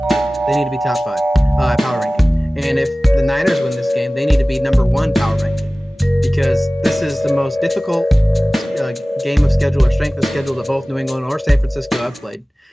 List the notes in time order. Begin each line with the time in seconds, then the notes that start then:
Already playing: B1 D5 F#5
0.03 A#5
0.10 G#5, snare, closed hi-hat, shaker
0.34 shaker
0.52 F#5, shaker
0.94 D5, closed hi-hat, shaker
1.17 shaker
1.36 C#2, kick, shaker
1.78 snare, closed hi-hat, shaker
2.02 shaker
2.19 D#2, kick, shaker
2.62 A#4, closed hi-hat, shaker
2.85 shaker
3.04 C#5, kick, shaker
3.47 C#5, snare, closed hi-hat, shaker
3.71 shaker
3.90 shaker
4.30 kick, closed hi-hat, shaker
4.55 shaker
4.73 A#1, kick, shaker
4.97 shaker
5.16 G1, snare, closed hi-hat, shaker
5.39 shaker
5.58 shaker
5.99 F#1 A#4, closed hi-hat, shaker
6.23 shaker
6.43 C#5, shaker
6.85 D#5, snare, closed hi-hat, shaker
7.09 shaker
7.21 C5
7.27 C#5, shaker
7.70 A#4, closed hi-hat, shaker
7.93 shaker
8.11 G#1, kick, shaker
8.35 shaker
8.54 snare, closed hi-hat, shaker
8.77 shaker
8.96 shaker
9.20 shaker
9.37 F#1, kick, closed hi-hat, shaker
9.61 shaker
9.80 kick, shaker
10.05 shaker
10.22 snare, closed hi-hat, shaker
10.47 shaker
10.65 shaker
11.08 closed hi-hat, shaker
11.30 shaker
11.49 kick, shaker
11.91 snare, closed hi-hat, shaker
12.15 shaker